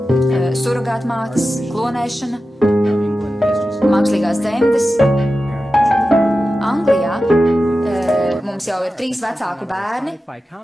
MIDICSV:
0, 0, Header, 1, 2, 480
1, 0, Start_track
1, 0, Key_signature, -4, "major"
1, 0, Tempo, 834492
1, 60, Time_signature, 6, 3, 24, 8
1, 1980, Tempo, 764331
1, 4380, Tempo, 808625
1, 5055, End_track
2, 0, Start_track
2, 0, Title_t, "Felt piano"
2, 0, Program_c, 0, 0
2, 0, Control_c, 0, 64, 127
2, 0, Note_on_c, 0, 56, 38
2, 0, Note_on_c, 0, 59, 35
2, 0, Note_on_c, 0, 64, 38
2, 0, Note_on_c, 0, 71, 55
2, 0, Note_on_c, 0, 73, 72
2, 0, Note_on_c, 0, 76, 74
2, 52, Note_on_c, 0, 48, 46
2, 53, Note_on_c, 0, 67, 59
2, 71, Control_c, 0, 64, 0
2, 72, Note_off_c, 0, 71, 0
2, 72, Note_off_c, 0, 73, 0
2, 73, Note_off_c, 0, 76, 0
2, 76, Note_off_c, 0, 56, 0
2, 76, Note_off_c, 0, 59, 0
2, 77, Note_off_c, 0, 64, 0
2, 164, Control_c, 0, 64, 127
2, 757, Note_off_c, 0, 48, 0
2, 779, Note_off_c, 0, 67, 0
2, 779, Note_on_c, 0, 52, 30
2, 784, Note_on_c, 0, 60, 32
2, 789, Note_on_c, 0, 64, 32
2, 1487, Note_off_c, 0, 52, 0
2, 1490, Note_off_c, 0, 60, 0
2, 1492, Note_off_c, 0, 64, 0
2, 1504, Note_on_c, 0, 68, 70
2, 1507, Note_on_c, 0, 44, 51
2, 1523, Control_c, 0, 64, 0
2, 1625, Control_c, 0, 64, 127
2, 1966, Note_on_c, 0, 75, 71
2, 1976, Note_off_c, 0, 68, 0
2, 2204, Note_off_c, 0, 44, 0
2, 2215, Note_on_c, 0, 72, 62
2, 2221, Note_off_c, 0, 75, 0
2, 2222, Note_on_c, 0, 56, 36
2, 2226, Note_on_c, 0, 63, 43
2, 2230, Note_on_c, 0, 60, 35
2, 2708, Note_off_c, 0, 72, 0
2, 2715, Note_on_c, 0, 70, 75
2, 2927, Note_off_c, 0, 56, 0
2, 2929, Note_off_c, 0, 63, 0
2, 2931, Note_off_c, 0, 60, 0
2, 2954, Note_on_c, 0, 73, 83
2, 2955, Note_off_c, 0, 70, 0
2, 2959, Note_on_c, 0, 37, 54
2, 2966, Control_c, 0, 64, 0
2, 3053, Control_c, 0, 64, 127
2, 3423, Note_off_c, 0, 73, 0
2, 3423, Note_on_c, 0, 80, 89
2, 3529, Note_on_c, 0, 79, 77
2, 3540, Note_off_c, 0, 80, 0
2, 3639, Note_off_c, 0, 37, 0
2, 3652, Note_off_c, 0, 79, 0
2, 3655, Note_on_c, 0, 76, 79
2, 3656, Note_on_c, 0, 61, 40
2, 3658, Note_on_c, 0, 56, 39
2, 3659, Note_on_c, 0, 64, 39
2, 4134, Note_off_c, 0, 76, 0
2, 4136, Note_on_c, 0, 73, 77
2, 4336, Note_off_c, 0, 73, 0
2, 4348, Note_on_c, 0, 70, 50
2, 4354, Note_off_c, 0, 56, 0
2, 4354, Note_off_c, 0, 61, 0
2, 4355, Note_off_c, 0, 64, 0
2, 4386, Note_off_c, 0, 70, 0
2, 4390, Control_c, 0, 64, 0
2, 4399, Note_on_c, 0, 40, 58
2, 4401, Note_on_c, 0, 68, 76
2, 4480, Control_c, 0, 64, 127
2, 4865, Note_on_c, 0, 75, 69
2, 4868, Note_off_c, 0, 68, 0
2, 5055, Note_off_c, 0, 40, 0
2, 5055, Note_off_c, 0, 75, 0
2, 5055, End_track
0, 0, End_of_file